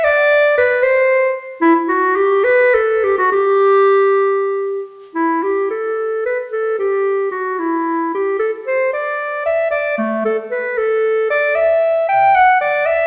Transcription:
\new Staff \with { instrumentName = "Clarinet" } { \time 6/8 \key g \major \tempo 4. = 75 d''4 b'8 c''4 r8 | e'8 fis'8 g'8 b'8 a'8 g'16 fis'16 | g'2~ g'8 r8 | \key a \dorian e'8 g'8 a'4 b'8 a'8 |
g'4 fis'8 e'4 g'8 | a'8 c''8 d''4 e''8 d''8 | a8 a'8 b'8 a'4 d''8 | \key e \minor e''4 g''8 fis''8 d''8 e''8 | }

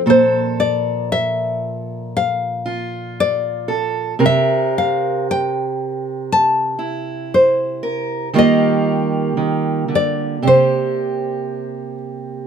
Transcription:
<<
  \new Staff \with { instrumentName = "Nylon-string guitar" } { \time 4/4 \key c \mixolydian \tempo 4 = 58 c''8 d''8 e''4 f''4 d''4 | e''8 f''8 g''4 a''4 c''4 | ees''4. d''8 c''4. r8 | }
  \new Staff \with { instrumentName = "Steel-string acoustic guitar" } { \time 4/4 \key c \mixolydian << { <f a'>2~ <f a'>8 f'4 a'8 | bes'2~ bes'8 e'4 bes'8 | <g bes f' g'>2 g'2 | } \\ { bes,1 | c1 | ees4 ees8 d8 c2 | } >> }
>>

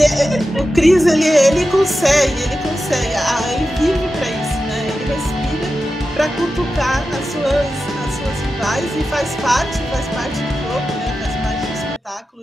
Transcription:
<<
  \new Staff \with { instrumentName = "Lead electric guitar" } { \time 4/4 \key d \dorian \tempo 4 = 160 r2. <d' d''>8 <e' e''>8~ | \key g \major <e' e''>16 <fis' fis''>8. <fis' fis''>8 <g' g''>8 <d' d''>8 <fis' fis''>4 <g' g''>8 | <e' e''>8. <fis' fis''>8. <e' e''>4. <e' e''>8 <fis' fis''>8~ | <fis' fis''>16 <a' a''>8. <a' a''>8 <b' b''>8 <fis' fis''>8 <a' a''>4 <a' a''>8 |
<f' f''>8. <g' g''>8. <f' f''>2 r8 | <g' g''>8. <b' b''>8. <a' a''>8 <g' g''>8 <g' g''>8 <a' a''>4 | <g' g''>4 <g' g''>8 <e' e''>4. <d' d''>8 <e' e''>8~ | <e' e''>16 <fis' fis''>8. <fis' fis''>8 <g' g''>8 <fis' fis''>4 <e' e''>4 | }
  \new Staff \with { instrumentName = "Distorted electric guitar" } { \clef bass \time 4/4 \key d \dorian <d fis a>8 <d fis>8 <d fis>8 <d fis>8 <d fis>8 <d fis>8 <d fis a>8 <d fis>8 | \key g \major <g, d g b d'>2 <g, d g b d'>2 | <e g b e'>2 <e g b e'>4. <d fis a d'>8~ | <d fis a d'>4. <d fis a d'>2 r8 |
<bes, d f bes d'>2 <bes, d f bes d'>2 | <g, d g b d'>2 <g, d g b d'>2 | <e g b e'>2 <e g b e'>4. <d fis a d'>8~ | <d fis a d'>4. <d fis a d'>2 r8 | }
  \new Staff \with { instrumentName = "Overdriven electric guitar" } { \clef bass \time 4/4 \key d \dorian <d a d'>8 <d a>8 <d a>8 <d a>8 <d a>8 <d a>8 <d a d'>8 <d a>8 | \key g \major <g, d g>4. <g, d g>4. <g, d g>4 | <e, b, e>4. <e, b, e>4. <e, b, e>8 <d a d'>8~ | <d a d'>4 <d a d'>4. <d a d'>4 r8 |
<bes, f bes>4. <bes, f bes>4. <bes, f bes>4 | <g, d g>4. <g, d g>4. <g, d g>4 | <e, b, e>4. <e, b, e>4. <e, b, e>8 <d a d'>8~ | <d a d'>4 <d a d'>4. <d a d'>4 r8 | }
  \new Staff \with { instrumentName = "Picked electric bass" } { \clef bass \time 4/4 \key d \dorian d,4 a,8 d,8 fis,,4 r4 | \key g \major g,,8 g,,8 d,4 g,,4 g,,8 g,,8 | e,,8 e,,8 e,,8 e,,8 e,,8 e,,8 e,,8 d,8 | d,8 d,8 a,4 d,4 d,8 a,,8 |
bes,,8 bes,,8 bes,,8 bes,,8 bes,,8 bes,,8 bes,,8 a,,8 | g,,8 g,,8 d,4 g,,4 g,,8 d,8 | e,,8 e,,8 e,,8 e,,8 e,,8 e,,8 cis,8 d,8 | d,8 d,8 a,4 d,4 d,8 a,,8 | }
  \new DrumStaff \with { instrumentName = "Drums" } \drummode { \time 4/4 <cymc bd>4 <cymc sn>8 bd8 <cymc bd>4 r4 | <cymc bd>8 cymc8 <cymc sn>8 <cymc bd>8 <cymc bd>8 <cymc bd>8 <cymc sn>8 cymc8 | <cymc bd>8 cymc8 <cymc sn>8 <cymc bd>8 <cymc bd>8 <cymc bd>8 <cymc sn>8 cymc8 | <cymc bd>8 cymc8 <cymc sn>8 <cymc bd>8 <cymc bd>8 <cymc bd>8 <cymc sn>8 cymc8 |
<cymc bd>8 cymc8 <cymc sn>8 <cymc bd>8 <cymc bd>8 <cymc bd>8 <cymc sn>8 cymc8 | <cymc bd>8 cymc8 <cymc sn>8 <cymc bd>8 <cymc bd>8 <cymc bd>8 <cymc sn>8 cymc8 | <cymc bd>8 cymc8 <cymc sn>8 <cymc bd>8 <cymc bd>8 <cymc bd>8 <cymc sn>8 cymc8 | <cymc bd>8 cymc8 <cymc sn>8 <cymc bd>8 <cymc bd>8 <cymc bd>8 <cymc sn>8 cymc8 | }
>>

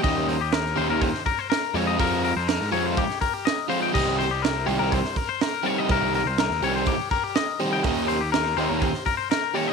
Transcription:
<<
  \new Staff \with { instrumentName = "Clean electric guitar" } { \time 4/4 \key c \phrygian \tempo 4 = 123 ees''8 c''16 g'16 bes'8 c''16 bes'16 c''8 bes'16 c''16 bes'8 des''16 ees''16 | bes'8 bes'16 c''16 bes'8 des''16 c''16 g'8 bes'16 g'16 ees''8 c''16 g''16 | ees''8 c''16 g'16 bes'8 c''16 bes'16 c''8 bes'16 c''16 bes'8 des''16 ees''16 | bes'8 bes'16 c''16 bes'8 des''16 c''16 g'8 bes'16 g'16 ees''8 c''16 g''16 |
ees''8 c''16 g'16 bes'8 c''16 bes'16 c''8 bes'16 c''16 bes'8 des''16 ees''16 | }
  \new Staff \with { instrumentName = "Overdriven electric guitar" } { \time 4/4 \key c \phrygian <ees bes des' g'>8 r4 <ees bes des' g'>8 r4. <f aes c' f'>8 | <f aes c' f'>8 r4 <f aes c' f'>8 r4. <f aes c' f'>8 | <ees g c' g'>8 r4 <ees g c' g'>8 r4. <ees g c' g'>8 | <ees g c' g'>8 r4 <ees g c' g'>8 r4. <ees g c' g'>8 |
<ees bes des' g'>8 r4 <ees bes des' g'>8 r4. <ees bes des' g'>8 | }
  \new Staff \with { instrumentName = "Picked electric bass" } { \clef bass \time 4/4 \key c \phrygian ees,4. ees,16 ees,8 r4 r16 f,8~ | f,8. f,8 aes,16 f,8 r2 | c,4. c,16 c,8 r4. r16 | c,8. c,8 ees,16 c,8 r2 |
ees,4. ees,16 ees,8 r4. r16 | }
  \new DrumStaff \with { instrumentName = "Drums" } \drummode { \time 4/4 <hho bd>8 hho8 <hho sn>16 sn16 hho8 <hho bd>16 sn16 <hho bd>8 <hho sn>8 hho8 | <hho bd>8 hho8 <hho sn>16 sn16 hho8 <hho bd>16 sn16 <hho bd>8 <hho sn>8 hho8 | <cymc bd>8 hho8 <hho sn>8 hho8 <hho bd>16 sn16 <hho bd>8 <hho sn>8 hho8 | <hho bd>8 hho8 <hho sn>16 sn16 hho8 <hho bd>8 <hho bd>8 <hho sn>8 hho8 |
<hho bd>8 hho8 <hho sn>16 sn16 hho8 <hho bd>16 sn16 <hho bd>8 <hho sn>8 hho8 | }
>>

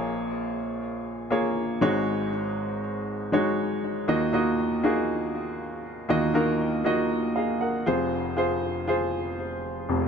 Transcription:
<<
  \new Staff \with { instrumentName = "Grand piano" } { \time 4/4 \key ees \dorian \tempo 4 = 119 << { r1 | r1 | r1 | r2 r8 <aes' f''>8 <bes' ges''>4 |
r1 | } \\ { <bes f' aes' des''>4 r4. <bes f' aes' des''>4 <aes ees' ges' des''>8~ | <aes ees' ges' des''>4 r4. <aes ees' ges' des''>4 r8 | <bes ees' f' ges' ees''>8 <bes ees' f' ges' ees''>8. r16 <bes ees' f' ges' aes'>4. r4 | <bes ees' f' ges' ees''>8 <bes ees' f' ges' bes'>8. r16 <bes ees' f' ges' ees''>4. r8 <f' aes' c''>8~ |
<f' aes' c''>8 <f' aes' c''>8. r16 <f' aes' c''>4. r4 | } >> }
  \new Staff \with { instrumentName = "Grand piano" } { \clef bass \time 4/4 \key ees \dorian <bes,, bes,>2.~ <bes,, bes,>8 <aes,, aes,>8~ | <aes,, aes,>2.~ <aes,, aes,>8 r8 | <ees, ees>1 | <ees, ees>2.~ <ees, ees>8 <f,, f,>8~ |
<f,, f,>2.~ <f,, f,>8 <f,, f,>8 | }
>>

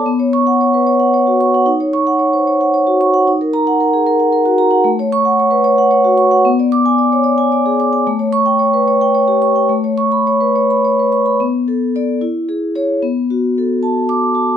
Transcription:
\new Staff \with { instrumentName = "Vibraphone" } { \time 6/8 \key a \major \tempo 4. = 75 << { r8 cis'''8 r2 | r8 cis'''8 r2 | r8 ais''8 r2 | r8 cis'''8 r2 |
r8 d'''8 r2 | r8 cis'''8 r2 | r8 cis'''8 r2 | r4 d''8 r4 cis''8 |
r2 d'''4 | } \\ { b16 cis''8 fis''16 cis''16 b'16 cis''16 fis''16 cis''16 fis'16 cis'''16 fis''16 | dis'16 cis''8 fis''16 cis''16 c''16 cis''16 fis''16 cis''16 fis'16 cis'''16 fis''16 | dis'16 ais'8 fis''16 ais'16 gis'16 ais'16 fis''16 ais'16 fis'16 ais''16 fis''16 | a16 cis''8 fis''16 cis''16 b'16 cis''16 fis''16 cis''16 fis'16 cis'''16 fis''16 |
b16 d''8 gis''16 d''16 cis''16 d''16 gis''16 d''16 gis'16 d'''16 gis''16 | a16 cis''8 g''16 cis''16 b'16 cis''16 g''16 cis''16 g'16 cis'''16 g''16 | a16 cis''8 b''16 cis''16 b'16 cis''16 b''16 cis''16 b'16 cis'''16 b''16 | b8 a'8 a'8 e'8 gis'8 gis'8 |
b8 fis'8 a'8 a''8. r16 a''8 | } >> }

